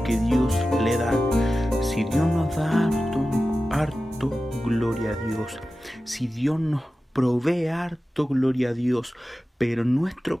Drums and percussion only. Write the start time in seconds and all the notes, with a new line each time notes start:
0.11 shaker
0.31 shaker
0.51 shaker
0.71 shaker
0.91 shaker
1.11 shaker
1.32 shaker
1.53 shaker
1.72 shaker
1.92 shaker
2.11 shaker
2.31 shaker
2.52 shaker
2.72 shaker
2.91 shaker
3.12 shaker
3.32 shaker
3.53 shaker
3.73 shaker
3.92 shaker
4.12 shaker
4.32 shaker
4.52 shaker
4.72 shaker
4.92 shaker
5.12 shaker
5.31 shaker
5.51 shaker
5.71 shaker
5.91 shaker
6.10 shaker
6.30 shaker
6.51 shaker
6.71 shaker
6.92 shaker
7.12 shaker
7.32 shaker
7.52 shaker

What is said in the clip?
que Dios le da. Si Dios nos da harto, harto, gloria a Dios. Si Dios nos provee harto, gloria a Dios. Pero nuestro